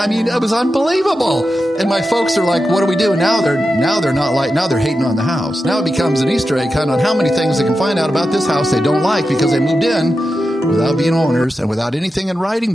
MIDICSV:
0, 0, Header, 1, 3, 480
1, 0, Start_track
1, 0, Key_signature, 1, "minor"
1, 0, Tempo, 623701
1, 502, Time_signature, 4, 2, 24, 8
1, 8805, End_track
2, 0, Start_track
2, 0, Title_t, "Kalimba"
2, 0, Program_c, 0, 108
2, 0, Note_on_c, 0, 81, 50
2, 135, Note_on_c, 0, 83, 58
2, 250, Note_on_c, 0, 86, 52
2, 256, Note_off_c, 0, 81, 0
2, 367, Note_off_c, 0, 86, 0
2, 376, Note_on_c, 0, 86, 49
2, 383, Note_off_c, 0, 83, 0
2, 487, Note_on_c, 0, 64, 66
2, 618, Note_on_c, 0, 81, 47
2, 624, Note_off_c, 0, 86, 0
2, 734, Note_on_c, 0, 88, 52
2, 735, Note_off_c, 0, 64, 0
2, 851, Note_off_c, 0, 81, 0
2, 861, Note_on_c, 0, 81, 45
2, 973, Note_on_c, 0, 64, 62
2, 1094, Note_off_c, 0, 88, 0
2, 1104, Note_on_c, 0, 88, 49
2, 1218, Note_off_c, 0, 81, 0
2, 1219, Note_off_c, 0, 64, 0
2, 1222, Note_on_c, 0, 83, 55
2, 1351, Note_on_c, 0, 74, 61
2, 1456, Note_off_c, 0, 83, 0
2, 1460, Note_off_c, 0, 88, 0
2, 1466, Note_on_c, 0, 83, 55
2, 1593, Note_off_c, 0, 74, 0
2, 1594, Note_on_c, 0, 76, 52
2, 1705, Note_on_c, 0, 64, 59
2, 1705, Note_on_c, 0, 81, 63
2, 1806, Note_off_c, 0, 64, 0
2, 1828, Note_off_c, 0, 83, 0
2, 1837, Note_on_c, 0, 83, 49
2, 1946, Note_off_c, 0, 76, 0
2, 1946, Note_off_c, 0, 81, 0
2, 1948, Note_on_c, 0, 59, 74
2, 2079, Note_on_c, 0, 86, 58
2, 2187, Note_off_c, 0, 83, 0
2, 2192, Note_on_c, 0, 88, 54
2, 2314, Note_off_c, 0, 88, 0
2, 2317, Note_off_c, 0, 86, 0
2, 2322, Note_off_c, 0, 59, 0
2, 2323, Note_on_c, 0, 88, 50
2, 2429, Note_on_c, 0, 64, 70
2, 2557, Note_on_c, 0, 81, 52
2, 2665, Note_off_c, 0, 88, 0
2, 2674, Note_on_c, 0, 88, 55
2, 2793, Note_off_c, 0, 81, 0
2, 2802, Note_on_c, 0, 81, 48
2, 2906, Note_off_c, 0, 64, 0
2, 2915, Note_on_c, 0, 64, 62
2, 3032, Note_off_c, 0, 88, 0
2, 3042, Note_on_c, 0, 88, 53
2, 3151, Note_off_c, 0, 64, 0
2, 3151, Note_off_c, 0, 81, 0
2, 3152, Note_on_c, 0, 83, 55
2, 3277, Note_on_c, 0, 74, 60
2, 3379, Note_off_c, 0, 83, 0
2, 3388, Note_on_c, 0, 83, 57
2, 3390, Note_off_c, 0, 88, 0
2, 3517, Note_off_c, 0, 74, 0
2, 3525, Note_on_c, 0, 76, 51
2, 3624, Note_on_c, 0, 64, 66
2, 3628, Note_on_c, 0, 81, 68
2, 3726, Note_off_c, 0, 64, 0
2, 3755, Note_off_c, 0, 83, 0
2, 3764, Note_on_c, 0, 83, 55
2, 3865, Note_on_c, 0, 59, 75
2, 3868, Note_off_c, 0, 81, 0
2, 3872, Note_off_c, 0, 76, 0
2, 3997, Note_on_c, 0, 86, 60
2, 4112, Note_off_c, 0, 83, 0
2, 4114, Note_on_c, 0, 88, 55
2, 4229, Note_off_c, 0, 88, 0
2, 4237, Note_off_c, 0, 86, 0
2, 4238, Note_on_c, 0, 88, 52
2, 4240, Note_off_c, 0, 59, 0
2, 4345, Note_on_c, 0, 60, 80
2, 4346, Note_on_c, 0, 71, 72
2, 4478, Note_off_c, 0, 88, 0
2, 4479, Note_on_c, 0, 76, 52
2, 4587, Note_off_c, 0, 71, 0
2, 4594, Note_on_c, 0, 83, 59
2, 4708, Note_off_c, 0, 76, 0
2, 4718, Note_on_c, 0, 76, 51
2, 4825, Note_on_c, 0, 71, 65
2, 4946, Note_off_c, 0, 83, 0
2, 4955, Note_on_c, 0, 83, 55
2, 5066, Note_off_c, 0, 71, 0
2, 5068, Note_off_c, 0, 76, 0
2, 5071, Note_on_c, 0, 79, 58
2, 5093, Note_off_c, 0, 60, 0
2, 5195, Note_on_c, 0, 69, 70
2, 5304, Note_off_c, 0, 79, 0
2, 5307, Note_off_c, 0, 83, 0
2, 5313, Note_on_c, 0, 79, 60
2, 5436, Note_off_c, 0, 69, 0
2, 5445, Note_on_c, 0, 71, 57
2, 5547, Note_on_c, 0, 60, 70
2, 5551, Note_on_c, 0, 76, 69
2, 5647, Note_off_c, 0, 60, 0
2, 5670, Note_off_c, 0, 79, 0
2, 5679, Note_on_c, 0, 79, 57
2, 5785, Note_on_c, 0, 55, 75
2, 5789, Note_off_c, 0, 76, 0
2, 5792, Note_off_c, 0, 71, 0
2, 5921, Note_on_c, 0, 81, 63
2, 6028, Note_off_c, 0, 79, 0
2, 6030, Note_on_c, 0, 83, 56
2, 6144, Note_off_c, 0, 83, 0
2, 6153, Note_on_c, 0, 83, 53
2, 6158, Note_off_c, 0, 81, 0
2, 6159, Note_off_c, 0, 55, 0
2, 6261, Note_on_c, 0, 62, 70
2, 6390, Note_on_c, 0, 78, 55
2, 6394, Note_off_c, 0, 83, 0
2, 6503, Note_off_c, 0, 62, 0
2, 6505, Note_on_c, 0, 86, 62
2, 6628, Note_off_c, 0, 78, 0
2, 6637, Note_on_c, 0, 78, 52
2, 6743, Note_on_c, 0, 62, 67
2, 6863, Note_off_c, 0, 86, 0
2, 6872, Note_on_c, 0, 86, 56
2, 6983, Note_off_c, 0, 62, 0
2, 6986, Note_off_c, 0, 78, 0
2, 6986, Note_on_c, 0, 81, 59
2, 7110, Note_on_c, 0, 71, 70
2, 7222, Note_off_c, 0, 71, 0
2, 7223, Note_off_c, 0, 86, 0
2, 7225, Note_on_c, 0, 64, 98
2, 7227, Note_on_c, 0, 83, 60
2, 7353, Note_off_c, 0, 81, 0
2, 7354, Note_on_c, 0, 76, 59
2, 7411, Note_off_c, 0, 64, 0
2, 7465, Note_on_c, 0, 64, 72
2, 7564, Note_off_c, 0, 64, 0
2, 7583, Note_off_c, 0, 83, 0
2, 7592, Note_on_c, 0, 83, 57
2, 7702, Note_on_c, 0, 59, 76
2, 7703, Note_off_c, 0, 76, 0
2, 7830, Note_on_c, 0, 86, 66
2, 7941, Note_off_c, 0, 83, 0
2, 7942, Note_on_c, 0, 88, 58
2, 8059, Note_off_c, 0, 88, 0
2, 8068, Note_on_c, 0, 88, 57
2, 8069, Note_off_c, 0, 86, 0
2, 8074, Note_off_c, 0, 59, 0
2, 8175, Note_on_c, 0, 64, 83
2, 8175, Note_on_c, 0, 83, 69
2, 8183, Note_on_c, 0, 52, 87
2, 8294, Note_off_c, 0, 88, 0
2, 8304, Note_on_c, 0, 88, 60
2, 8399, Note_off_c, 0, 83, 0
2, 8408, Note_on_c, 0, 83, 67
2, 8417, Note_off_c, 0, 64, 0
2, 8652, Note_on_c, 0, 81, 73
2, 8655, Note_off_c, 0, 88, 0
2, 8778, Note_on_c, 0, 86, 58
2, 8781, Note_off_c, 0, 83, 0
2, 8805, Note_off_c, 0, 52, 0
2, 8805, Note_off_c, 0, 81, 0
2, 8805, Note_off_c, 0, 86, 0
2, 8805, End_track
3, 0, Start_track
3, 0, Title_t, "Native American-style wooden flute"
3, 0, Program_c, 1, 77
3, 990, Note_on_c, 1, 72, 65
3, 1022, Note_on_c, 1, 71, 71
3, 1030, Note_off_c, 1, 72, 0
3, 1422, Note_on_c, 1, 79, 60
3, 1434, Note_off_c, 1, 71, 0
3, 1468, Note_on_c, 1, 78, 79
3, 1480, Note_off_c, 1, 79, 0
3, 1494, Note_on_c, 1, 76, 86
3, 1502, Note_off_c, 1, 78, 0
3, 1944, Note_on_c, 1, 74, 78
3, 1956, Note_off_c, 1, 76, 0
3, 2441, Note_on_c, 1, 76, 76
3, 2453, Note_off_c, 1, 74, 0
3, 3875, Note_off_c, 1, 76, 0
3, 4590, Note_on_c, 1, 69, 83
3, 4621, Note_on_c, 1, 67, 90
3, 4629, Note_off_c, 1, 69, 0
3, 5038, Note_off_c, 1, 67, 0
3, 5318, Note_on_c, 1, 72, 84
3, 5347, Note_on_c, 1, 71, 91
3, 5354, Note_off_c, 1, 72, 0
3, 5800, Note_off_c, 1, 71, 0
3, 5800, Note_on_c, 1, 71, 77
3, 5825, Note_on_c, 1, 69, 83
3, 5833, Note_off_c, 1, 71, 0
3, 6050, Note_on_c, 1, 67, 73
3, 6061, Note_off_c, 1, 69, 0
3, 6216, Note_off_c, 1, 67, 0
3, 6216, Note_on_c, 1, 67, 58
3, 6296, Note_on_c, 1, 66, 85
3, 6307, Note_off_c, 1, 67, 0
3, 7238, Note_off_c, 1, 66, 0
3, 7243, Note_on_c, 1, 76, 64
3, 7681, Note_off_c, 1, 76, 0
3, 7971, Note_on_c, 1, 67, 66
3, 8179, Note_off_c, 1, 67, 0
3, 8211, Note_on_c, 1, 69, 85
3, 8419, Note_off_c, 1, 69, 0
3, 8440, Note_on_c, 1, 71, 81
3, 8652, Note_off_c, 1, 71, 0
3, 8677, Note_on_c, 1, 71, 82
3, 8805, Note_off_c, 1, 71, 0
3, 8805, End_track
0, 0, End_of_file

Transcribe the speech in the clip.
I mean, it mm. was unbelievable. And my folks are like, "What do we do?" And now they're now they're not like now they're hating on the house. Now it becomes an Easter egg hunt on how many things they can find out about this house they don't like because they moved in without being owners and without anything in writing.